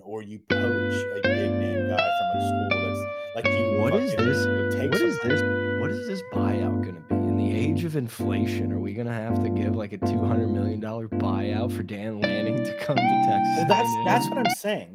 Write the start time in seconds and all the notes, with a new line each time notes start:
0.51 G2 A3 B3 D4 F4 B4
1.24 G2 A3 B3 D4 F4 D5
1.80 C5
1.99 F5
2.33 G2 A3 B3 D4 G4
2.71 D5
3.44 G2 A3 B3 D4 F4 C#5
4.17 G2 A3 B3 D4 F4 B4
4.92 A#4
5.26 G2 A3 B3 D4 F4
5.30 B4
6.35 G2 A3 B3 D4 F4
7.10 G2 A3 B3 D4 F4
8.19 G2 A3 B3 D4 F4
9.29 G2 A3 B3 D4 F4
10.02 G2 A3 B3 D4 F4
11.12 G2 A3 B3 D4 F4
12.22 C3 G3 A#3 D4 E4 D5
12.95 C3 G3 A#3 D4 E4 G5
13.71 A#5
14.04 C3 G3 A#3 D4 E4
14.45 G5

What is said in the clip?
or you poach a big name guy from a school that's like you. What is this? What money. this? What is this buyout going to be in the age of inflation? Are we going to have to give like a two hundred million dollar buyout for Dan Lanning to come to Texas? Well, that's that's what I'm saying.